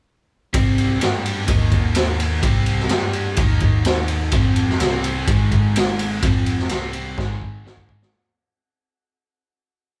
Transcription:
0.53 picked electric bass C2, overdriven electric guitar C3 G3 C4, kick, ride
0.78 ride
0.99 picked electric bass G2, overdriven electric guitar G3 D4 G4, snare, ride
1.26 ride
1.47 picked electric bass D#2, overdriven electric guitar D#3 A#3 D#4, kick, ride
1.72 kick, ride
1.95 snare, ride
2.20 ride
2.42 picked electric bass C2, overdriven electric guitar C3 G3 C4, kick, ride
2.66 ride
2.80 snare
2.89 picked electric bass G2, overdriven electric guitar G3 D4 G4, snare, ride
3.13 ride
3.36 picked electric bass D#2, overdriven electric guitar D#3 A#3 D#4, kick, ride
3.60 kick, ride
3.85 snare, ride
4.08 ride
4.32 picked electric bass F1, overdriven electric guitar F2 C3 F3, kick, ride
4.56 ride
4.70 snare
4.79 picked electric bass C2, overdriven electric guitar C3 G3 C4, snare, ride
5.04 ride
5.27 picked electric bass G#1, overdriven electric guitar G#2 D#3 G#3, kick, ride
5.52 kick, ride
5.76 snare, ride
5.99 ride
6.22 picked electric bass F1, overdriven electric guitar F2 C3 F3, kick, ride
6.46 ride
6.59 snare
6.69 picked electric bass C2, overdriven electric guitar C3 G3 C4, snare, ride
6.93 ride
7.18 picked electric bass G#1, overdriven electric guitar G#2 D#3 G#3, kick, snare
7.42 kick
7.64 picked electric bass G#1, overdriven electric guitar G#2 D#3 G#3, snare
7.77 kick
7.89 kick
8.02 snare

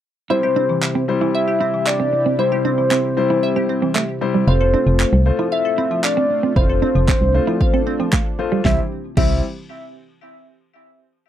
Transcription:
0.30 analog synth pad C3 C4 E4 G4, grand piano G3 E4 C5, clean electric guitar E4, soft synth lead C5, synth pluck E5
0.43 grand piano G3 E4 C5, synth pluck G4
0.56 synth pluck C4, clean electric guitar D4
0.69 synth pluck E3, muted clean electric guitar stroke
0.82 synth pluck E5, clap
0.95 clean electric guitar C4
1.08 grand piano G3 E4 C5, muted clean electric guitar stroke
1.21 synth pluck E3, clean electric guitar E4
1.35 synth pluck E5, soft synth lead E5
1.48 synth pluck G4
1.61 synth pluck C4, clean electric guitar E4
1.74 synth pluck E3
1.87 soft synth lead D5, synth pluck E5, clap
2.00 clean electric guitar C4
2.13 muted clean electric guitar stroke
2.26 clean electric guitar C4
2.39 grand piano G3 E4 C5, clean electric guitar E4, soft synth lead C5, synth pluck E5
2.52 grand piano G3 E4 C5, synth pluck G4
2.65 synth pluck C4, clean electric guitar D4
2.78 synth pluck E3, muted clean electric guitar stroke
2.91 clean electric guitar C4, synth pluck E5, clap
3.17 grand piano G3 E4 C5, muted clean electric guitar stroke
3.30 synth pluck E3, clean electric guitar E4
3.43 synth pluck E5
3.56 clean electric guitar C4, synth pluck G4
3.69 synth pluck C4, muted clean electric guitar stroke
3.82 synth pluck E3, clean electric guitar C4
3.95 clean electric guitar A3, synth pluck E5, clap
4.21 grand piano G3 E4 C5, muted clean electric guitar stroke
4.34 clean electric guitar G3
4.47 fm bass F1, grand piano A3 F4 C5, analog synth pad A3 F4, clean electric guitar E4, soft synth lead C5, synth pluck F5
4.60 grand piano A3 F4 C5, synth pluck A4
4.74 synth pluck C4, clean electric guitar D4
4.87 fm bass F1, synth pluck F3, muted clean electric guitar stroke
5.00 synth pluck F5, clap
5.13 fm bass C2, clean electric guitar C4
5.25 grand piano A3 F4 C5, muted clean electric guitar stroke
5.39 synth pluck F3, clean electric guitar E4
5.52 soft synth lead E5, synth pluck F5
5.65 synth pluck A4
5.78 synth pluck C4, clean electric guitar E4
5.91 synth pluck F3
6.04 soft synth lead D5, synth pluck F5, clap
6.17 clean electric guitar C4
6.30 muted clean electric guitar stroke
6.43 clean electric guitar C4
6.56 fm bass F1, grand piano A3 F4 C5, analog synth pad D4, clean electric guitar E4, soft synth lead C5, synth pluck F5, kick
6.69 grand piano A3 F4 C5, synth pluck A4
6.82 synth pluck C4, clean electric guitar D4
6.95 fm bass F1, synth pluck F3, muted clean electric guitar stroke
7.08 clean electric guitar C4, synth pluck F5, kick, clap
7.21 fm bass C2
7.34 grand piano A3 F4 C5, muted clean electric guitar stroke
7.47 synth pluck F3, clean electric guitar E4
7.61 synth pluck F5, kick
7.74 clean electric guitar C4, synth pluck A4
7.87 synth pluck C4, muted clean electric guitar stroke
8.00 synth pluck F3, clean electric guitar C4
8.13 clean electric guitar A3, synth pluck F5, kick, clap
8.39 grand piano A3 F4 C5, muted clean electric guitar stroke
8.52 clean electric guitar G3
8.65 fm bass C2, synth pluck E3 C4 G4, clean electric guitar G3, grand piano G3 E4 C5, soft synth lead E5, kick, snare
9.17 fm bass C2, synth pluck E3 C4 G4, clean electric guitar G3, grand piano G3 E4 C5, soft synth lead E5, kick, crash

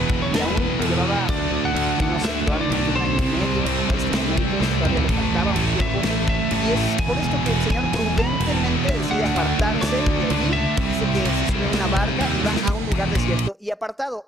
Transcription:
Already playing: lead electric guitar B4
0.09 picked electric bass E1, distorted electric guitar E2 B2 E3, kick
0.22 lead electric guitar C#5
0.32 picked electric bass E1, distorted electric guitar E2 B2 E3, lead electric guitar B4, snare, crash
0.57 kick
0.80 picked electric bass E2, distorted electric guitar E2 B2 E3, crash
0.84 lead electric guitar A4
1.06 distorted electric guitar E2 B2 E3
1.29 picked electric bass D2, distorted electric guitar D3 A3 D4, lead electric guitar D5, kick, crash
1.51 picked electric bass D2
1.65 lead electric guitar F#5
1.75 picked electric bass D2, distorted electric guitar D3 A3 D4, crash
2.00 picked electric bass D2, distorted electric guitar D3 A3 D4, lead electric guitar F#5, kick
2.21 picked electric bass D2, distorted electric guitar D3, lead electric guitar E5, snare, crash
2.25 distorted electric guitar A3 D4
2.48 kick
2.52 lead electric guitar C#5
2.61 lead electric guitar D5
2.70 picked electric bass B1, distorted electric guitar D3 A3 D4, crash
2.95 distorted electric guitar D3 A3 D4, lead electric guitar C5
3.19 picked electric bass C2, distorted electric guitar C3 G3 C4, kick, crash
3.41 picked electric bass C2
3.64 picked electric bass C2, distorted electric guitar C3 G3 C4, crash
3.89 picked electric bass C2, distorted electric guitar C3 G3 C4, kick
4.12 picked electric bass C2, distorted electric guitar C3 G3 C4, snare, crash
4.38 kick
4.60 picked electric bass C2, distorted electric guitar C3 G3 C4, snare
4.83 distorted electric guitar C3 G3 C4, mid tom
4.97 floor tom
5.08 picked electric bass A1, distorted electric guitar A2 E3 A3, kick, crash
5.32 picked electric bass A1
5.55 picked electric bass A1, distorted electric guitar A2 E3 A3, crash
5.78 picked electric bass A1, distorted electric guitar A2 E3 A3, lead electric guitar E5, kick
6.03 picked electric bass A1, distorted electric guitar A2 E3 A3, snare, crash
6.28 lead electric guitar E5, kick
6.51 picked electric bass A1, distorted electric guitar A2 E3 A3, crash
6.75 distorted electric guitar A2 E3 A3
6.98 picked electric bass E1, distorted electric guitar E2 B2 E3, lead electric guitar G#5, kick, crash
7.22 picked electric bass E1
7.46 picked electric bass E1, distorted electric guitar E2 B2 E3, crash
7.70 picked electric bass E1, distorted electric guitar E2 B2 E3, lead electric guitar G#5, kick
7.93 picked electric bass E1, distorted electric guitar E2 B2 E3, lead electric guitar G#5, snare, crash
8.18 lead electric guitar B5, kick
8.40 picked electric bass E1, distorted electric guitar E2 B2 E3, crash
8.66 distorted electric guitar E2 B2 E3
8.88 picked electric bass D2, distorted electric guitar D3 A3 D4, lead electric guitar E5, kick, crash
9.11 picked electric bass D2, lead electric guitar F#5
9.25 snare
9.35 picked electric bass D2, distorted electric guitar D3 A3 D4, crash
9.59 picked electric bass D2, distorted electric guitar D3 A3 D4, kick
9.81 picked electric bass D2, distorted electric guitar D3 A3 D4, lead electric guitar D5, snare, crash
10.06 kick
10.30 picked electric bass C#2, distorted electric guitar D3 A3 D4, crash
10.53 distorted electric guitar D3 A3 D4, lead electric guitar E5
10.77 picked electric bass C2, distorted electric guitar C3 G3 C4, kick, crash
11.01 picked electric bass C2
11.14 snare
11.25 picked electric bass C2, distorted electric guitar C3 G3 C4, crash
11.49 picked electric bass C2, distorted electric guitar C3 G3 C4, kick
11.73 picked electric bass C2, distorted electric guitar C3 G3 C4, snare, crash
11.97 kick
12.19 picked electric bass D#2, distorted electric guitar C3 G3 C4, crash
12.44 distorted electric guitar C3 G3 C4, snare
12.56 snare
12.67 kick, ride
12.91 picked electric bass E1, distorted electric guitar E2, kick, ride
13.15 picked electric bass A#1, distorted electric guitar A#2, kick, ride
13.39 ride

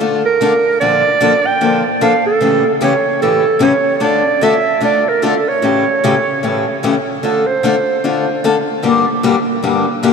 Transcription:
0.00 steel-string acoustic guitar D3 A3 D4 F4 A4
0.26 clarinet A#4
0.41 steel-string acoustic guitar D3 A3 D4 F4 A4
0.81 steel-string acoustic guitar A#2 D3 F3 A#3 D4 A4, clarinet D5
1.20 steel-string acoustic guitar A#2 D3 F3 A#3 D4 A4
1.46 clarinet G5
1.61 steel-string acoustic guitar A#2 D3 F3 A#3 D4 A4
2.01 steel-string acoustic guitar A#2 D3 F3 A#3 D4 A4, clarinet F5
2.27 clarinet A4
2.40 steel-string acoustic guitar A2 C#3 E3 A3 C#4 G4
2.81 steel-string acoustic guitar A2 C#3 E3 A3 C#4 G4, clarinet C#5
3.22 steel-string acoustic guitar A2 C#3 E3 A3 C#4 G4, clarinet A4
3.59 steel-string acoustic guitar A2 C#3 E3 A3 C#4 G4, clarinet C#5
3.96 steel-string acoustic guitar D3 A3 D4, clarinet C#5
4.01 steel-string acoustic guitar F4 A4, clarinet D5
4.41 steel-string acoustic guitar D3 A3 D4 F4 A4, clarinet E5
4.81 steel-string acoustic guitar D3 A3 D4 F4 A4, clarinet D5
5.09 clarinet A#4
5.22 steel-string acoustic guitar D3 A3 D4 F4 A4, clarinet A4
5.48 clarinet C#5
5.62 steel-string acoustic guitar A2 C#3 E3 A3 C#4 G4
6.04 steel-string acoustic guitar A2 C#3 E3 A3 C#4 G4
6.43 steel-string acoustic guitar A2 C#3 E3 A3 C#4 G4
6.83 steel-string acoustic guitar A2 C#3 E3 A3 C#4 G4
7.23 steel-string acoustic guitar D3 A3 D4 F4 A4, clarinet A4
7.47 clarinet C5
7.63 steel-string acoustic guitar D3 A3 D4 F4 A4
8.04 steel-string acoustic guitar D3 A3 D4 F4 A4
8.44 steel-string acoustic guitar D3 A3 D4 F4 A4
8.82 steel-string acoustic guitar G2 D3 G3 A#3 D4 G4
9.23 steel-string acoustic guitar G2 D3 G3 A#3 D4 G4
9.63 steel-string acoustic guitar G2 D3 G3 A#3 D4 G4
10.03 steel-string acoustic guitar G2 D3 G3 A#3 D4 G4

